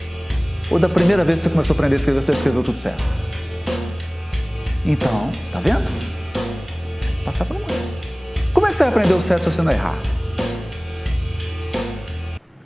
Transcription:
Already playing: fingered electric bass E1
0.30 fingered electric bass E1, kick, ride
0.64 ride
0.97 fingered electric bass G#1, snare, ride
1.31 fingered electric bass E1, ride
1.65 fingered electric bass E1, kick, ride
1.98 fingered electric bass B1, kick, ride
2.32 fingered electric bass E1, snare, ride
2.65 fingered electric bass B1, ride
2.99 fingered electric bass E1, kick, ride
3.32 fingered electric bass E1, ride
3.66 fingered electric bass E1, snare, ride
4.00 ride
4.33 fingered electric bass B1, kick, ride
4.66 fingered electric bass E1, kick, ride
5.00 fingered electric bass A1, snare, ride
5.34 fingered electric bass E1, ride
5.67 fingered electric bass E1, kick, ride
5.85 snare
6.01 ride
6.34 fingered electric bass G#1, snare, ride
6.68 fingered electric bass E1, ride
7.02 fingered electric bass E1, kick, ride
7.35 fingered electric bass B1, kick, ride
7.69 fingered electric bass E1, snare, ride
8.03 fingered electric bass B1, ride
8.36 fingered electric bass E1, kick, ride
8.70 fingered electric bass E1, ride
9.04 fingered electric bass E1, snare, ride
9.37 snare, ride
9.71 fingered electric bass B1, kick, ride
10.04 fingered electric bass E1, kick, ride
10.38 fingered electric bass A1, snare, ride
10.72 fingered electric bass E1, ride
11.06 fingered electric bass E1, kick, ride
11.40 ride
11.73 fingered electric bass G#1, snare, ride
12.07 fingered electric bass E1, ride

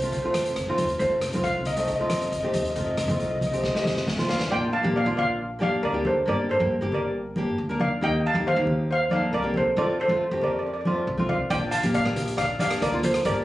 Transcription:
Already playing: upright bass C2
0.02 nylon-string guitar A3 C4 F4, closed hi-hat
0.07 steel pan C5
0.12 steel pan C5, kick, closed hi-hat
0.22 nylon-string guitar A3 C4 F4, steel pan C5
0.29 steel pan C5
0.34 upright bass F1, steel pan C5, cross-stick, closed hi-hat, high conga
0.44 steel pan C5, closed hi-hat
0.56 kick, cross-stick, closed hi-hat
0.67 upright bass F1, nylon-string guitar A3 C4 F4
0.77 upright bass D#2, closed hi-hat, high conga, low conga
0.89 closed hi-hat
0.99 upright bass F1, nylon-string guitar A3 C4 F4, steel pan C5, kick, closed hi-hat
1.21 upright bass F1, cross-stick, closed hi-hat
1.33 upright bass C2, nylon-string guitar A3 C4 F4, closed hi-hat, high conga
1.44 steel pan F5, kick, closed hi-hat
1.65 steel pan D#5, closed hi-hat, low conga
1.73 nylon-string guitar A3 C4, steel pan D#5, closed hi-hat
1.78 nylon-string guitar D#4, steel pan D#5
1.88 steel pan D#5, kick, closed hi-hat
1.96 nylon-string guitar A3, steel pan D#5
2.00 nylon-string guitar C4 F4, steel pan D#5
2.10 upright bass F1, steel pan D#5, cross-stick, closed hi-hat, high conga
2.17 steel pan D#5
2.21 steel pan D#5, closed hi-hat
2.32 steel pan D#5, kick, closed hi-hat
2.41 upright bass F1, nylon-string guitar A3 C4 G4, steel pan D#5
2.48 steel pan D#5
2.53 upright bass D#2, steel pan D#5, closed hi-hat, high conga, low conga
2.63 steel pan D#5, closed hi-hat
2.70 steel pan D#5
2.75 upright bass F1, nylon-string guitar A3 C4 F4, steel pan D#5, kick, closed hi-hat
2.86 steel pan D#5
2.95 upright bass F1, steel pan D#5, cross-stick, closed hi-hat
3.01 steel pan D#5
3.08 upright bass C2, nylon-string guitar A3 C4 F4, steel pan D#5, closed hi-hat, high conga, low conga
3.17 steel pan D#5, kick, closed hi-hat
3.24 steel pan D#5
3.31 steel pan D#5
3.37 steel pan D#5, high conga, low conga
3.42 closed hi-hat
3.47 steel pan D#5
3.52 nylon-string guitar A3 C4 G4, steel pan D#5, closed hi-hat
3.61 steel pan D#5, kick, snare
3.69 steel pan D#5
3.74 nylon-string guitar A3 C4 G4, steel pan D#5, snare
3.84 upright bass F1, steel pan D#5, snare, high conga
3.97 snare
4.07 kick, snare, high conga
4.17 upright bass F1, nylon-string guitar A3 C4 F4, snare, high conga
4.29 upright bass F2, steel pan D5 F5, snare, low conga
4.40 snare, low conga
4.50 upright bass A#1, nylon-string guitar A#3 D4 F4, steel pan D5 G5
4.73 steel pan F5 A5
4.83 upright bass A#2, nylon-string guitar A#3 D4 G4, high conga
4.96 steel pan D5 F5
5.05 upright bass A#1, nylon-string guitar A#3 D4 F4
5.17 steel pan D5 F5, low conga
5.59 nylon-string guitar A#3 D4 G4, steel pan D5, high conga
5.63 steel pan F5
5.83 upright bass D2, steel pan A#4 D5
5.92 nylon-string guitar A#3 D4 G4
6.05 steel pan A4 C5, high conga, low conga
6.26 upright bass G1, nylon-string guitar A#3 D4 G4, steel pan A#4 D5
6.49 steel pan A4 C5
6.59 upright bass G2, nylon-string guitar A#3 D4 G4, high conga
6.81 upright bass G1, nylon-string guitar A#3 D4 G4
6.92 steel pan A#4 D5, low conga
7.36 nylon-string guitar A#3 D4 G4, high conga
7.58 upright bass D2
7.69 nylon-string guitar A#3 D4 A#4
7.80 steel pan D5 F5, high conga, low conga
8.01 upright bass D#2, nylon-string guitar A#3 D#4 G4, steel pan D#5 G5
8.26 steel pan F5 A5
8.34 upright bass D#3, nylon-string guitar A#3 D#4 G4, high conga
8.47 steel pan C5 F5
8.55 upright bass D#2, nylon-string guitar A#3 D#4 G4
8.67 low conga
8.91 steel pan C5 F5
9.10 nylon-string guitar A#3 D#4 A4, steel pan D5 F5, high conga
9.33 upright bass C2, steel pan A#4 D5
9.42 nylon-string guitar A#3 D#4 G4
9.54 steel pan A4 C5, high conga, low conga
9.76 upright bass F2, nylon-string guitar A3 C4 F4, steel pan A4 D5
10.00 steel pan A4 C5
10.08 upright bass F3, nylon-string guitar A3 C4 F4, high conga
10.31 upright bass F2, nylon-string guitar A3 C4 G4
10.41 steel pan A#4 D5, low conga
10.52 steel pan D5
10.59 steel pan D5
10.66 steel pan D5
10.74 steel pan D5
10.81 steel pan D5
10.85 nylon-string guitar A3 C4 F4, steel pan D5, high conga
10.95 steel pan D5
11.07 upright bass C2
11.17 nylon-string guitar A3 C4 F4, high conga
11.29 steel pan D5 F5, high conga, low conga
11.50 upright bass A#1, nylon-string guitar A#3 D4 F4, steel pan D5 G5, kick, closed hi-hat
11.71 steel pan F5 A5, closed hi-hat
11.83 upright bass A#2, nylon-string guitar A#3 D4 G4, closed hi-hat, high conga
11.94 steel pan D5 F5, kick, closed hi-hat
12.05 upright bass A#1, nylon-string guitar A#3 D4 G4, cross-stick
12.16 closed hi-hat, low conga
12.27 closed hi-hat
12.37 steel pan D5 F5, kick, cross-stick, closed hi-hat
12.59 nylon-string guitar A#3 D4 G4, steel pan D5 F5, closed hi-hat, high conga
12.71 cross-stick, closed hi-hat
12.82 upright bass D2, steel pan A#4 D5, kick, closed hi-hat
12.91 nylon-string guitar A#3 D4 F4
13.03 steel pan A4 C5, closed hi-hat, high conga, low conga
13.14 cross-stick, closed hi-hat
13.25 upright bass G1, nylon-string guitar A#3 D4 G4, steel pan A#4 D5, kick, closed hi-hat

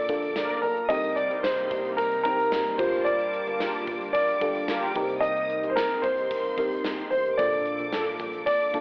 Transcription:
Already playing: fm electric piano A#2 A#3 D4 F4 A4, analog synth pad A#3 A4, grand piano D5, violin section D6
0.08 analog synth bass A#1, fm electric piano A#3 D4 F4 A4, kick, closed hi-hat
0.22 closed hi-hat
0.36 analog synth bass D2, analog polysynth D4 A#4 D5, snare, tambourine
0.49 closed hi-hat
0.61 analog synth bass B1, grand piano A#4, violin section A#5, open hi-hat
0.77 closed hi-hat
0.89 analog synth bass C2, analog synth pad C3 G3 A#3 D#4, fm electric piano C3 C4 D#4 G4 A#4, grand piano D#5, violin section D#6, kick, closed hi-hat
1.04 closed hi-hat
1.15 grand piano D5, violin section D6, closed hi-hat
1.31 analog synth bass C2, closed hi-hat
1.42 grand piano C5, violin section C6, snare, tambourine
1.58 closed hi-hat
1.71 analog synth bass C2, kick, closed hi-hat
1.85 closed hi-hat
1.96 grand piano A#4, violin section A#5, kick, closed hi-hat
2.12 closed hi-hat
2.23 analog synth bass C2, fm electric piano C4 D#4 G4 A#4, grand piano A#4, violin section A#5, kick, closed hi-hat
2.39 closed hi-hat
2.52 analog synth bass D#2, snare, tambourine
2.66 closed hi-hat
2.77 analog synth bass G1, fm electric piano G2 D4 F4 G4 A#4, analog synth pad G3 A#3 F4 A5, grand piano C5, violin section C6, kick, crash
2.93 closed hi-hat
3.04 grand piano D5, violin section D6, closed hi-hat
3.20 closed hi-hat
3.33 closed hi-hat
3.47 analog synth bass G1, closed hi-hat
3.60 analog polysynth F4 G4 A#4, snare, tambourine
3.74 closed hi-hat
3.87 analog synth bass G1, kick, closed hi-hat
4.01 closed hi-hat
4.12 grand piano D5, violin section D6, kick, closed hi-hat
4.28 closed hi-hat
4.41 analog synth bass G1, fm electric piano D4 F4 G4 A4, kick, closed hi-hat
4.55 closed hi-hat
4.68 analog synth bass G1, analog polysynth F4 G4 A#4, snare, tambourine
4.82 closed hi-hat
4.95 analog synth bass C2, fm electric piano C3 C4 D#4 G4 A#4, analog synth pad C3 A#3 D#4, kick, open hi-hat
5.09 closed hi-hat
5.20 grand piano D#5, violin section D#6, closed hi-hat
5.36 closed hi-hat
5.50 closed hi-hat
5.63 analog synth bass C2, closed hi-hat
5.68 grand piano C5, violin section C6
5.74 grand piano A#4, violin section A#5, snare, tambourine
5.90 closed hi-hat
6.01 analog synth bass C2, grand piano C5, violin section C6, kick, closed hi-hat
6.17 closed hi-hat
6.31 kick, closed hi-hat
6.44 closed hi-hat
6.57 analog synth bass C2, fm electric piano C4 D#4 G4 A#4, kick, closed hi-hat
6.71 closed hi-hat
6.84 analog synth bass C2, snare, tambourine
6.98 closed hi-hat
7.09 analog synth bass A1, grand piano C5, violin section C6, open hi-hat
7.25 closed hi-hat
7.37 analog synth bass A#1, fm electric piano A#2 A#3 D4 F4 A4, analog synth pad A4, grand piano D5, violin section D6, kick, closed hi-hat
7.52 closed hi-hat
7.66 closed hi-hat
7.79 analog synth bass A#1, closed hi-hat
7.92 analog polysynth D4 F4 A4, snare, tambourine
8.06 closed hi-hat
8.19 analog synth bass A#1, kick, closed hi-hat
8.33 closed hi-hat
8.44 grand piano D5, violin section D6, kick, closed hi-hat
8.60 closed hi-hat
8.73 analog synth bass A#1, fm electric piano A#3 D4 F4 A4, kick, closed hi-hat

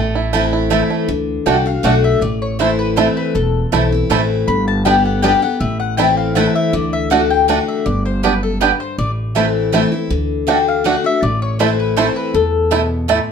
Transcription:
Already playing: upright bass A1, steel-string acoustic guitar A2, five-string banjo A3, resonator guitar played with a steel bar A4
0.15 five-string banjo E4
0.33 steel-string acoustic guitar E3 A3 C4 E4, mandolin A3 E4 C5 A5, five-string banjo A3
0.53 five-string banjo E4
0.70 steel-string acoustic guitar E3 A3 C4 E4, mandolin A3 E4 C5 A5, five-string banjo E4
0.90 five-string banjo A3
1.08 upright bass D2, steel-string acoustic guitar D3
1.46 upright bass C2, steel-string acoustic guitar D3 A3 D4 F#4, mandolin A3 F#4 D5 F#5 G5, five-string banjo A3 D4 F#4
1.66 steel-string acoustic guitar D4 F#4, mandolin F5
1.83 upright bass B1, steel-string acoustic guitar D3 A3 D4 F#4, mandolin A3 F#4 D5 F#5, five-string banjo A3 D4 F#4
2.04 mandolin E5
2.21 upright bass A1, steel-string acoustic guitar A2, mandolin D5
2.42 mandolin C#5
2.59 steel-string acoustic guitar E3 A3 C4 E4, mandolin A3 E4 C5 A5, five-string banjo A3 E4
2.79 mandolin B4
2.96 steel-string acoustic guitar E3 A3 C4 E4, mandolin A3 E4 C5 A5, five-string banjo A3 E4
3.17 mandolin B4
3.35 upright bass E1, steel-string acoustic guitar E2, mandolin A4
3.72 upright bass B1, steel-string acoustic guitar E3 A3 C4 E4, mandolin A3 E4 C5 A5, five-string banjo A3 E4
3.92 steel-string acoustic guitar C4 E4
4.10 upright bass A1, steel-string acoustic guitar E3 A3 C4 E4, mandolin A3 E4 C5 A5, five-string banjo A3 E4
4.48 upright bass G1, steel-string acoustic guitar G2, mandolin B5
4.68 mandolin A5
4.85 steel-string acoustic guitar D3 G3 B3 G4, mandolin B3 G4 D5 G5, five-string banjo B3 D4 G4
5.05 mandolin F#5
5.22 steel-string acoustic guitar D3 G3 B3 G4, mandolin B3 G4 D5 G5, five-string banjo B3 D4 G4
5.42 steel-string acoustic guitar B3 G4, mandolin F#5
5.60 upright bass A1, steel-string acoustic guitar A2, mandolin E5
5.80 mandolin F#5
5.97 steel-string acoustic guitar E3 A3 C4 E4, mandolin A3 E4 C5 G5 A5, five-string banjo A3 E4
6.17 mandolin F5
6.35 steel-string acoustic guitar E3 A3 C4 E4, mandolin A3 E4 C5 F#5 A5, five-string banjo A3 E4
6.55 mandolin E5
6.73 upright bass D2, steel-string acoustic guitar D3, mandolin D5
6.93 mandolin E5
7.10 steel-string acoustic guitar D3 A3 D4 F#4, mandolin A3 F#4 D5 F#5, five-string banjo A3 D4 F#4
7.30 mandolin G5
7.48 steel-string acoustic guitar D3 A3 D4 F#4, mandolin A3 F#4 D5 F#5, five-string banjo A3 D4 F#4
7.68 mandolin E5
7.86 upright bass G1, steel-string acoustic guitar G2, mandolin D5
8.05 mandolin C5
8.23 steel-string acoustic guitar F#2, mandolin B3 G4 B4 D5 G5, five-string banjo B3 D4 G4
8.43 mandolin A4
8.61 steel-string acoustic guitar G2, mandolin B3 G4 B4 D5 G5, five-string banjo B3 D4 G4
8.80 mandolin C5
8.98 upright bass A1, steel-string acoustic guitar A2, mandolin D5
9.35 steel-string acoustic guitar E3 A3 C4 E4, mandolin A3 E4 C5 A5, five-string banjo A3 E4
9.72 steel-string acoustic guitar E3 A3 C4 E4, mandolin A3 E4 C5 A5, five-string banjo A3 E4
9.92 steel-string acoustic guitar C4 E4
10.10 upright bass D2, steel-string acoustic guitar D3
10.47 steel-string acoustic guitar D3 A3 D4 F#4, mandolin A3 F#4 D5 F#5 G5, five-string banjo A3 D4 F#4
10.68 mandolin F5
10.84 steel-string acoustic guitar D3 A3 D4 F#4, mandolin A3 F#4 D5 F#5, five-string banjo A3 D4 F#4
11.04 steel-string acoustic guitar D4 F#4, mandolin E5
11.23 upright bass A1, steel-string acoustic guitar A2, mandolin D5
11.42 mandolin C#5
11.59 steel-string acoustic guitar E3 A3 C4 E4, mandolin A3 E4 C5 A5, five-string banjo A3 E4
11.80 mandolin B4
11.97 steel-string acoustic guitar E3 A3 C4 E4, mandolin A3 E4 C5 A5, five-string banjo A3 E4
12.16 mandolin B4
12.34 upright bass E2, steel-string acoustic guitar E2, mandolin A4
12.71 steel-string acoustic guitar B2, mandolin A3 E4 C5 A5, five-string banjo A3 E4
13.08 steel-string acoustic guitar A2, mandolin A3 E4 C5 A5, five-string banjo A3 E4

